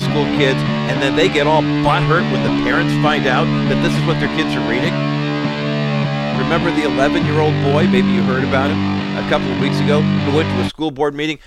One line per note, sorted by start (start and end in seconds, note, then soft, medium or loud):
0.07 0.65 D3 medium
0.07 0.37 A3 medium
0.07 0.36 D4 medium
0.37 0.66 A3 medium
0.37 0.67 D4 medium
0.66 1.25 D3 medium
0.66 0.97 A3 medium
0.66 0.95 D4 medium
0.96 1.26 A3 medium
0.96 1.27 D4 medium
1.26 1.84 D3 medium
1.26 1.57 A3 medium
1.26 1.55 D4 medium
1.56 1.86 A3 medium
1.56 1.87 D4 medium
1.86 2.44 D3 medium
1.86 2.17 A3 medium
1.86 2.15 D4 medium
2.16 2.45 A3 medium
2.16 2.44 D4 medium
2.46 3.05 D3 medium
2.46 3.06 A3 loud
2.46 3.07 D4 loud
3.05 3.64 D3 medium
3.05 3.65 A3 medium
3.05 3.66 D4 medium
3.65 4.23 D3 medium
3.65 3.96 A3 medium
3.65 3.94 D4 medium
3.95 4.24 A3 medium
3.95 4.25 D4 medium
4.24 4.82 D3 medium
4.24 4.84 A3 medium
4.24 4.85 D4 medium
4.83 5.42 D3 medium
4.83 5.44 A3 medium
4.83 5.45 D4 medium
5.43 6.02 D3 medium
5.43 6.03 A3 medium
5.43 6.04 D4 medium
6.03 6.61 D3 medium
6.03 6.35 A3 loud
6.03 6.33 D4 loud
6.33 6.62 A3 medium
6.33 6.63 D4 medium
6.62 7.19 D3 medium
6.62 7.23 A3 medium
6.62 10.14 D4 medium
7.22 7.81 G2 medium
7.22 7.81 D3 loud
7.22 7.83 G3 loud
7.82 8.40 G2 medium
7.82 8.40 D3 medium
7.82 8.41 G3 medium
8.40 8.99 G2 medium
8.40 8.70 D3 medium
8.40 8.69 G3 loud
8.69 8.99 D3 medium
8.69 9.01 G3 medium
8.99 9.58 G2 medium
8.99 9.58 D3 medium
8.99 9.59 G3 medium
9.59 10.16 G2 medium
9.59 10.17 D3 loud
9.59 10.18 G3 loud
10.17 10.71 G2 medium
10.17 10.71 D3 medium
10.17 10.71 G3 medium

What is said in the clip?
school kids, and then they get all butthurt when the parents find out that this is what their kids are reading? Remember the 11 year old boy, maybe you heard about him a couple of weeks ago, who went to a school board meeting?